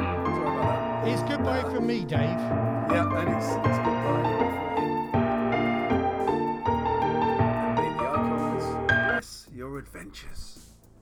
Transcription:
0.00 0.20 F1 medium
0.00 0.20 F2 medium
0.00 0.25 D6 medium
0.25 0.46 D#3 soft
0.25 0.46 A3 medium
0.25 0.46 F4 medium
0.25 0.45 C6 medium
0.46 0.63 A5 medium
0.62 0.94 A#1 medium
0.62 0.95 A#2 medium
0.62 3.27 A#5 medium
1.02 1.22 D3 soft
1.02 1.22 A#3 soft
1.02 1.23 F4 soft
1.39 1.70 F1 medium
1.39 1.71 F2 medium
1.77 1.97 D3 soft
1.77 1.98 A#3 soft
1.77 1.98 F4 medium
2.14 2.46 A#1 medium
2.14 2.46 A#2 medium
2.51 2.80 A1 medium
2.51 2.79 A2 medium
2.89 3.18 G1 medium
2.89 3.18 G2 medium
2.89 3.09 D5 medium
2.89 3.10 D6 medium
3.10 3.46 C5 medium
3.10 3.48 C6 medium
3.26 3.55 A1 medium
3.26 3.55 A2 medium
3.49 3.65 A#4 soft
3.49 3.65 A#5 medium
3.64 3.96 A#1 medium
3.64 3.96 A#2 medium
3.64 3.84 C5 medium
3.64 3.85 C6 medium
3.85 4.21 A#4 medium
3.85 4.22 A#5 medium
4.04 4.24 D3 soft
4.04 4.24 A#3 soft
4.04 4.25 F4 soft
4.24 4.40 A4 medium
4.24 4.40 A5 medium
4.39 4.72 F1 medium
4.39 4.71 F2 medium
4.39 4.75 A#4 medium
4.39 4.75 F5 medium
4.39 4.77 A#5 medium
4.77 4.98 D3 medium
4.77 4.98 A#3 soft
4.77 4.98 F4 soft
4.77 5.12 A4 medium
4.77 5.14 A5 medium
5.13 5.46 A#1 medium
5.13 5.46 A#2 medium
5.13 5.49 G4 medium
5.13 5.52 G5 medium
5.52 5.73 D3 soft
5.52 5.73 A#3 soft
5.52 5.88 F4 medium
5.52 5.90 F5 medium
5.90 6.22 F1 medium
5.90 6.22 F2 medium
5.90 6.25 G4 medium
5.90 6.27 G5 medium
6.27 6.48 D3 medium
6.27 6.48 A#3 medium
6.27 6.49 F4 medium
6.27 6.63 A4 medium
6.27 6.65 A5 medium
6.65 6.97 D#1 medium
6.65 6.97 D#2 medium
6.65 6.85 A#4 medium
6.65 6.85 A#5 medium
6.85 7.02 A4 medium
6.85 7.02 A5 medium
7.02 7.23 D#3 soft
7.02 7.22 A#3 soft
7.02 7.22 G4 medium
7.02 7.22 G5 loud
7.21 7.73 A4 medium
7.21 7.76 A5 medium
7.38 7.71 A#1 medium
7.38 7.71 A#2 medium
7.77 7.97 D#3 medium
7.77 7.98 A#3 soft
7.77 7.98 G4 medium
7.77 7.96 A#4 medium
7.77 7.97 A#5 loud
7.99 8.14 D5 medium
7.99 8.15 D6 medium
8.14 8.46 D#1 medium
8.14 8.46 D#2 medium
8.14 8.85 D#5 medium
8.14 8.85 A#5 medium
8.14 8.88 D#6 medium
8.51 8.72 D#3 soft
8.51 8.72 A#3 soft
8.51 8.73 G4 medium
8.89 9.20 A#1 medium
8.89 9.20 A#2 medium
8.89 9.08 G5 medium
8.89 9.09 G6 loud
9.09 9.20 F5 medium
9.09 9.20 F6 loud

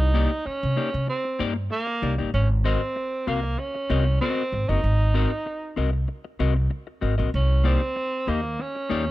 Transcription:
0.00 0.25 C2 loud
0.00 0.47 D#4 loud
0.14 0.30 A#3 medium
0.14 0.30 D#4 medium
0.14 0.30 G4 loud
0.14 0.30 D5 loud
0.45 1.08 C#4 loud
0.45 muted clean electric guitar stroke soft
0.45 muted upright bass stroke soft
0.63 0.76 C3 loud
0.76 0.89 A#3 medium
0.76 0.89 D#4 medium
0.76 0.89 G4 medium
0.76 0.90 D5 medium
0.93 1.07 C3 medium
0.93 muted clean electric guitar stroke medium
1.07 1.42 C4 medium
1.07 muted clean electric guitar stroke medium
1.24 muted clean electric guitar stroke soft
1.39 1.67 G2 medium
1.39 1.55 A#3 medium
1.39 1.55 D#4 medium
1.39 1.55 G4 medium
1.39 1.55 D5 medium
1.56 muted clean electric guitar stroke soft
1.70 2.16 A#3 loud
1.70 muted clean electric guitar stroke soft
1.87 muted clean electric guitar stroke medium
2.02 2.17 C2 loud
2.02 2.14 A#3 medium
2.02 2.14 D#4 medium
2.02 2.14 G4 medium
2.02 2.15 D5 medium
2.18 2.32 G1 medium
2.18 2.30 A#3 medium
2.18 2.30 D#4 medium
2.18 2.29 G4 medium
2.18 2.29 D5 medium
2.34 2.75 G#1 loud
2.34 2.48 C#4 medium
2.64 2.80 C4 medium
2.64 3.29 C4 loud
2.64 2.80 F#4 medium
2.64 2.80 A#4 medium
2.64 2.81 D#5 loud
2.96 muted clean electric guitar stroke soft
3.27 3.54 C2 medium
3.27 3.60 A#3 medium
3.27 3.39 C4 medium
3.27 3.39 F#4 medium
3.27 3.40 A#4 medium
3.27 3.40 F5 medium
3.44 muted clean electric guitar stroke soft
3.58 4.20 C#4 loud
3.58 muted clean electric guitar stroke soft
3.75 muted clean electric guitar stroke soft
3.90 4.17 C2 loud
3.90 4.05 C4 medium
3.90 4.05 F#4 medium
3.90 4.05 A#4 loud
3.90 4.05 D#5 loud
4.07 muted clean electric guitar stroke soft
4.21 4.70 C4 loud
4.21 4.42 C4 medium
4.21 4.42 F#4 medium
4.21 4.42 A#4 medium
4.21 4.42 D#5 medium
4.52 4.67 G#1 medium
4.52 muted clean electric guitar stroke soft
4.68 4.82 F#1 medium
4.68 4.80 C4 soft
4.68 5.94 D#4 loud
4.68 4.80 F#4 medium
4.68 4.80 A#4 medium
4.68 4.80 D#5 medium
4.84 5.25 G#1 loud
5.14 5.30 C4 medium
5.14 5.30 F#4 loud
5.14 5.30 A#4 medium
5.14 5.30 D#5 loud
5.46 muted clean electric guitar stroke soft
5.76 6.04 C2 medium
5.76 5.89 C4 medium
5.76 5.89 F#4 medium
5.76 5.89 A#4 medium
5.76 5.90 D#5 medium
6.08 muted clean electric guitar stroke soft
6.25 muted clean electric guitar stroke medium
6.39 6.67 C2 loud
6.39 6.55 C4 medium
6.39 6.55 F#4 medium
6.39 6.55 A#4 medium
6.39 6.55 D#5 medium
6.56 muted clean electric guitar stroke medium
6.70 muted clean electric guitar stroke soft
6.87 muted clean electric guitar stroke soft
7.01 7.17 G#1 medium
7.01 7.14 C4 medium
7.01 7.14 F#4 medium
7.01 7.14 A#4 medium
7.01 7.14 D#5 medium
7.18 7.32 A#1 medium
7.18 7.30 C4 medium
7.18 7.30 F#4 medium
7.18 7.29 A#4 medium
7.18 7.29 D#5 medium
7.34 7.75 C2 loud
7.34 7.68 C#4 loud
7.64 7.80 A#3 medium
7.64 8.30 C4 loud
7.64 7.80 D#4 medium
7.64 7.80 G4 medium
7.64 7.81 D5 medium
7.96 muted clean electric guitar stroke soft
8.27 8.55 D#2 medium
8.27 8.39 A#3 medium
8.27 8.62 A#3 medium
8.27 8.40 D#4 medium
8.27 8.40 G4 medium
8.27 8.40 D#5 medium
8.44 muted clean electric guitar stroke soft
8.59 9.10 C#4 loud
8.59 muted clean electric guitar stroke medium
8.76 muted clean electric guitar stroke soft
8.89 9.10 D#2 medium
8.89 9.05 A#3 medium
8.89 9.06 D#4 loud
8.89 9.06 G4 medium
8.89 9.06 D5 loud
9.07 muted clean electric guitar stroke soft

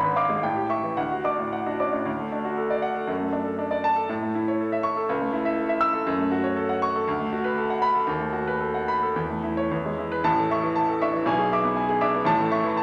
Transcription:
0.00 0.41 G#1 medium
0.00 0.42 G#2 medium
0.00 0.25 B4 medium
0.00 0.12 B5 medium
0.16 0.28 F5 medium
0.16 0.29 D6 medium
0.29 0.43 G#3 medium
0.43 0.95 A2 medium
0.43 0.64 G5 medium
0.56 0.78 G4 medium
0.69 0.82 E5 medium
0.69 0.82 C#6 medium
0.84 0.97 E3 medium
0.97 2.04 D2 medium
0.97 1.19 F#5 medium
1.12 1.34 F#4 soft
1.24 1.47 D4 soft
1.24 1.37 D5 soft
1.24 1.37 D6 medium
1.38 1.61 A2 medium
1.53 1.75 F#5 medium
1.66 1.89 D4 medium
1.66 1.88 F#4 medium
1.80 1.94 C#4 soft
1.80 1.92 D5 soft
1.80 1.92 D6 medium
1.93 2.06 A2 medium
1.93 2.07 D4 soft
2.05 3.05 D2 medium
2.20 2.41 A3 soft
2.32 2.53 D4 medium
2.45 2.66 F#4 medium
2.58 2.79 A4 medium
2.70 2.91 D5 medium
2.82 3.04 F#5 medium
2.95 3.08 A4 medium
3.07 4.06 F#2 medium
3.20 3.41 A3 medium
3.33 3.54 D4 medium
3.45 3.66 A4 medium
3.59 3.79 D4 medium
3.71 3.92 D5 medium
3.84 4.04 A5 medium
3.96 4.09 A4 medium
4.09 5.06 A2 medium
4.23 4.42 A3 medium
4.35 4.55 E4 medium
4.48 4.68 C#5 medium
4.60 4.80 A4 medium
4.72 4.92 E5 medium
4.83 5.04 C#6 medium
4.97 5.09 A4 medium
5.09 6.05 C#2 medium
5.21 5.41 A3 medium
5.33 5.53 E4 medium
5.45 5.65 E5 medium
5.57 5.77 A4 medium
5.69 5.90 E5 medium
5.81 6.01 E6 loud
5.94 6.07 A4 medium
6.07 7.04 F#2 medium
6.18 6.39 A3 medium
6.32 6.52 F#4 medium
6.44 6.64 C#5 medium
6.57 6.77 A4 medium
6.69 6.89 F#5 medium
6.82 7.02 C#6 loud
6.95 7.07 A4 medium
7.07 8.05 D2 medium
7.20 7.40 A3 medium
7.33 7.52 F#4 medium
7.44 7.64 B4 medium
7.57 7.77 A4 medium
7.70 7.90 F#5 medium
7.82 8.02 B5 medium
7.95 8.08 A4 medium
8.07 9.12 D#2 medium
8.20 8.41 A3 medium
8.33 8.55 F#4 medium
8.48 8.69 B4 medium
8.60 8.82 A4 medium
8.74 8.96 F#5 medium
8.88 9.10 B5 medium
9.03 9.16 A4 medium
9.16 9.69 E2 medium
9.30 9.52 A3 medium
9.43 9.65 E4 medium
9.57 9.71 C#5 medium
9.71 10.23 E2 medium
9.86 10.06 G#3 medium
9.99 10.19 E4 medium
10.12 10.24 B4 medium
10.24 11.23 A1 medium
10.24 11.23 A2 medium
10.24 10.45 A5 medium
10.38 10.58 A4 medium
10.51 10.62 E5 medium
10.51 10.62 C#6 medium
10.64 10.84 E3 medium
10.76 10.96 A5 medium
10.88 11.09 A4 medium
11.01 11.14 D4 medium
11.01 11.12 E5 medium
11.01 11.13 C#6 medium
11.14 11.26 E3 medium
11.26 12.24 B1 medium
11.26 12.25 B2 medium
11.26 11.47 G#5 medium
11.39 11.59 G#4 medium
11.52 11.63 E5 medium
11.52 11.64 D6 medium
11.64 11.85 B3 medium
11.76 11.97 G#5 medium
11.89 12.09 G#4 medium
12.01 12.14 D4 medium
12.01 12.13 E5 medium
12.01 12.13 D6 medium
12.14 12.27 B3 medium
12.25 12.83 A1 medium
12.25 12.83 A2 loud
12.25 12.47 A5 medium
12.40 12.60 A4 medium
12.51 12.63 E5 medium
12.51 12.63 C#6 loud
12.64 12.83 E3 medium
12.77 12.83 A5 medium

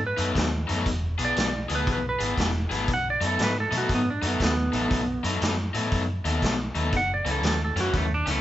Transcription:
0.00 0.13 G#2 medium
0.07 0.31 B4 medium
0.17 0.33 F#2 medium
0.17 0.46 B2 medium
0.17 0.46 F#3 medium
0.17 0.45 A3 medium
0.17 0.45 D#4 loud
0.17 closed hi-hat medium
0.35 0.64 D#2 medium
0.35 kick medium
0.35 snare loud
0.35 closed hi-hat medium
0.67 0.84 F#2 medium
0.67 0.86 B2 medium
0.67 0.86 F#3 medium
0.67 0.86 A3 medium
0.67 0.86 D#4 medium
0.67 snare soft
0.67 closed hi-hat medium
0.86 1.14 E1 medium
0.86 kick loud
0.86 closed hi-hat medium
1.18 1.34 B1 medium
1.18 1.47 E3 medium
1.18 1.47 B3 medium
1.18 1.46 D4 medium
1.18 1.46 G#4 medium
1.18 closed hi-hat medium
1.25 1.72 D5 medium
1.36 1.65 B1 medium
1.36 snare loud
1.36 closed hi-hat medium
1.69 1.85 D2 medium
1.69 1.97 E3 medium
1.69 1.97 B3 medium
1.69 1.97 D4 medium
1.69 1.97 G#4 medium
1.69 closed hi-hat medium
1.75 1.89 B4 medium
1.87 2.15 B1 medium
1.87 kick loud
1.87 closed hi-hat medium
1.92 2.06 B4 medium
2.09 2.34 B4 medium
2.19 2.35 G#1 medium
2.19 2.48 E3 medium
2.19 2.48 B3 medium
2.19 2.47 D4 medium
2.19 2.47 G#4 medium
2.19 closed hi-hat medium
2.38 2.66 E1 medium
2.38 kick medium
2.38 snare loud
2.38 closed hi-hat medium
2.70 2.86 G#1 medium
2.70 2.89 E3 medium
2.70 2.88 B3 medium
2.70 2.88 D4 medium
2.70 2.88 G#4 medium
2.70 snare soft
2.70 closed hi-hat medium
2.88 3.16 B1 medium
2.88 kick loud
2.88 closed hi-hat medium
2.94 3.08 F#5 medium
3.10 3.24 D5 medium
3.21 3.36 F#2 medium
3.21 3.49 B2 medium
3.21 3.49 F#3 medium
3.21 3.49 A3 medium
3.21 3.49 D#4 medium
3.21 closed hi-hat medium
3.27 3.41 A4 medium
3.39 3.67 G#2 medium
3.39 snare loud
3.39 closed hi-hat medium
3.44 3.58 B4 medium
3.60 3.75 A4 medium
3.71 3.87 B2 medium
3.71 4.00 B2 medium
3.71 4.00 F#3 medium
3.71 3.99 A3 medium
3.71 3.99 D#4 medium
3.71 closed hi-hat medium
3.78 3.92 F#4 medium
3.89 4.18 G#2 medium
3.89 kick medium
3.89 closed hi-hat medium
3.94 4.09 B3 medium
4.10 4.25 D4 medium
4.22 4.38 F#2 medium
4.22 4.50 B2 medium
4.22 4.50 F#3 medium
4.22 4.50 A3 medium
4.22 4.50 D#4 medium
4.22 closed hi-hat medium
4.27 4.42 B3 medium
4.40 4.68 D#2 medium
4.40 kick medium
4.40 snare loud
4.40 closed hi-hat medium
4.44 5.40 B3 medium
4.72 4.88 A1 medium
4.72 5.01 B2 medium
4.72 5.01 F#3 medium
4.72 5.01 A3 medium
4.72 5.00 D#4 medium
4.72 closed hi-hat medium
4.91 5.19 B1 medium
4.91 kick loud
4.91 closed hi-hat medium
5.23 5.39 F#2 medium
5.23 5.52 B2 medium
5.23 5.52 F#3 medium
5.23 5.51 A3 medium
5.23 5.51 D#4 medium
5.23 closed hi-hat medium
5.42 5.70 F#2 medium
5.42 snare loud
5.42 closed hi-hat medium
5.74 5.90 A2 medium
5.74 6.02 B2 medium
5.74 6.02 F#3 medium
5.74 6.02 A3 medium
5.74 6.01 D#4 medium
5.74 closed hi-hat medium
5.92 6.20 F#2 medium
5.92 kick medium
5.92 closed hi-hat medium
6.25 6.40 D#2 medium
6.25 6.53 B2 medium
6.25 6.53 F#3 medium
6.25 6.53 A3 medium
6.25 6.52 D#4 medium
6.25 closed hi-hat medium
6.42 6.70 B1 medium
6.42 kick medium
6.42 snare loud
6.42 closed hi-hat medium
6.75 6.90 D#2 medium
6.75 6.93 B2 medium
6.75 6.93 F#3 medium
6.75 6.93 A3 medium
6.75 6.93 D#4 medium
6.75 closed hi-hat medium
6.93 7.21 F#1 medium
6.93 7.11 F#5 loud
6.93 kick loud
6.93 closed hi-hat medium
7.14 7.28 D5 medium
7.25 7.41 C#2 medium
7.25 7.54 F#2 medium
7.25 7.54 E3 medium
7.25 7.53 A#3 medium
7.25 7.53 C#4 medium
7.25 closed hi-hat medium
7.31 7.45 A4 medium
7.43 7.71 D#2 medium
7.43 snare loud
7.43 closed hi-hat medium
7.47 7.62 A4 medium
7.65 7.79 A4 medium
7.76 7.91 F#2 medium
7.76 8.04 F#2 medium
7.76 8.04 E3 medium
7.76 8.04 A#3 medium
7.76 8.04 C#4 medium
7.76 closed hi-hat medium
7.80 7.95 F#4 medium
7.94 8.22 D#2 medium
7.94 8.12 A3 medium
7.94 kick loud
7.94 closed hi-hat medium
8.14 8.29 D4 medium
8.26 8.40 C#2 medium
8.26 8.40 F#2 medium
8.26 8.40 E3 medium
8.26 8.40 A#3 medium
8.26 8.40 C#4 loud
8.26 closed hi-hat medium
8.31 8.40 A3 medium

